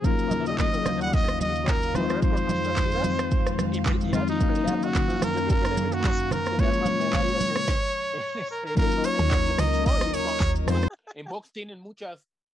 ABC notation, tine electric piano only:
X:1
M:4/4
L:1/8
Q:"Swing 16ths" 1/4=110
K:Ebdor
V:1 name="Tine electric piano"
[F,G,B,DEF]6- [F,G,B,DEF] [F,A,CEF]- | [F,A,CEF]6- [F,A,CEF] [F,A,CEF] | [G,B,DEf]8 | [A,B,DF]4 z4 |
[G,B,DEF]6- [G,B,DEF] [F,=G,A,CEF] |]